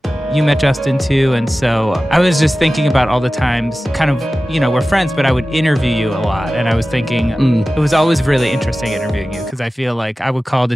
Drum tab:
HH |--------|--------|--------|--------|
BD |o-o-o-o-|o-o-o-o-|o-o-o-o-|o-o-o-o-|

HH |-o-o-o-o|
BD |o-o-o-o-|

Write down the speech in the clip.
you met Justin too. And so I was just thinking about all the times, kind of, you know, we're friends, but I would interview you a lot. And I was thinking, Mm. it was always really interesting interviewing you because I feel like I would call to